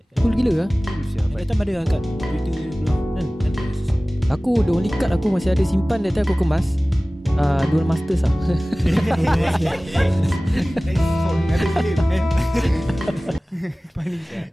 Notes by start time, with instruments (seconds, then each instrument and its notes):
0.16 fingered electric bass E1, tine electric piano D3 G3 B3, kick, closed hi-hat
0.20 tine electric piano E4
0.51 closed hi-hat
0.70 fingered electric bass G1, kick, closed hi-hat
0.84 cross-stick, closed hi-hat
1.03 closed hi-hat
1.18 fingered electric bass G1, kick, closed hi-hat
1.38 closed hi-hat
1.53 kick, closed hi-hat
1.73 muted fingered electric bass stroke
1.85 fingered electric bass A1, tine electric piano D3 G3 B3, kick, closed hi-hat
1.89 tine electric piano F#4
2.04 closed hi-hat
2.19 fingered electric bass B1, tine electric piano D3 G3 B3, closed hi-hat
2.23 tine electric piano E4, cross-stick
2.38 closed hi-hat
2.53 cross-stick, closed hi-hat
2.72 fingered electric bass F#1, closed hi-hat
2.87 fingered electric bass E1, tine electric piano D3 G3 B3 F#4, kick, closed hi-hat
3.21 closed hi-hat
3.40 fingered electric bass G1, kick, closed hi-hat
3.54 cross-stick, closed hi-hat
3.73 closed hi-hat
3.88 fingered electric bass G1, kick, closed hi-hat
4.08 closed hi-hat
4.22 kick, closed hi-hat
4.43 muted fingered electric bass stroke
4.55 fingered electric bass A1, tine electric piano D3 G3 B3, kick, closed hi-hat
4.59 tine electric piano C#4
4.73 closed hi-hat
4.88 fingered electric bass B1, tine electric piano D3 G3 B3, closed hi-hat
4.93 tine electric piano E4, cross-stick
5.08 kick, closed hi-hat
5.22 cross-stick, closed hi-hat
5.42 fingered electric bass C#2, closed hi-hat
5.56 fingered electric bass D2, tine electric piano E3 C#4 D4, kick, closed hi-hat
5.60 tine electric piano F#3 E4
5.90 closed hi-hat
6.10 fingered electric bass C#2, kick, closed hi-hat
6.24 cross-stick, closed hi-hat
6.43 closed hi-hat
6.58 fingered electric bass C#2, kick, closed hi-hat
6.78 closed hi-hat
6.92 kick, closed hi-hat
7.12 muted fingered electric bass stroke
7.25 fingered electric bass D2, tine electric piano D3 F#3 C#4, kick, closed hi-hat
7.29 tine electric piano F#4
7.43 closed hi-hat
7.58 fingered electric bass E2, tine electric piano D3 F#3 C#4, closed hi-hat
7.62 tine electric piano F#4, cross-stick
7.78 closed hi-hat
7.92 cross-stick, closed hi-hat
8.11 fingered electric bass C#2, closed hi-hat
8.25 fingered electric bass D2, tine electric piano D3 F#3 C#4, kick, closed hi-hat
8.30 tine electric piano F#4
8.45 closed hi-hat
8.60 closed hi-hat
8.79 fingered electric bass E2, kick, closed hi-hat
8.93 cross-stick, closed hi-hat
9.27 fingered electric bass E2, kick, closed hi-hat
9.48 closed hi-hat
9.62 closed hi-hat
9.80 muted fingered electric bass stroke, closed hi-hat
9.94 fingered electric bass F#2, tine electric piano D3 F#3 C#4 E4, kick, closed hi-hat
10.13 closed hi-hat
10.28 fingered electric bass F2, tine electric piano D#3 G3 C4 F4, closed hi-hat
10.32 tine electric piano G#3, cross-stick
10.47 kick, closed hi-hat
10.62 cross-stick, closed hi-hat
10.81 fingered electric bass D2, closed hi-hat
10.95 fingered electric bass E2, tine electric piano D3 G3 B3, tenor saxophone E4, kick, closed hi-hat, crash
10.99 tine electric piano E4
11.29 tenor saxophone G4, closed hi-hat
11.49 kick, closed hi-hat
11.62 tenor saxophone G4, cross-stick, closed hi-hat
11.82 closed hi-hat
11.96 fingered electric bass D2, tenor saxophone E4, kick, closed hi-hat
12.16 tenor saxophone E4, closed hi-hat
12.31 fingered electric bass B1, kick, closed hi-hat
12.62 tine electric piano D3 G3, tenor saxophone C#4, kick, closed hi-hat
12.66 tine electric piano B3 E4, tenor saxophone D4
12.82 fingered electric bass B1, closed hi-hat
12.98 cross-stick, closed hi-hat
13.17 closed hi-hat
13.31 fingered electric bass D2, tine electric piano D3 G3 B3, closed hi-hat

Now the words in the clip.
Cool gila lah cool sih Yang but datang ada kat Twitter keluar. kan Kan yes. Aku the only card aku masih ada simpan That time aku kemas Hmm. uh, Dual Masters lah that's for another day man. Funny sih.